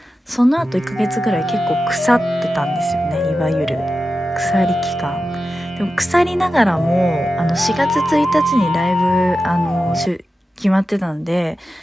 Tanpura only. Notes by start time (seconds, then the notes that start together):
0.57 C3
1.35 F3
2.13 F3
2.90 F2
3.66 C3
4.44 F3
5.22 F3
5.99 F2
6.76 C3
7.54 F3
8.31 F3
9.08 F2
9.85 C3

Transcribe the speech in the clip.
その後1ヶ月ぐらい結構腐ってたんですよねいわゆる。鎖期間。でも腐りながらもあの4月1日にライブあの決まってたんで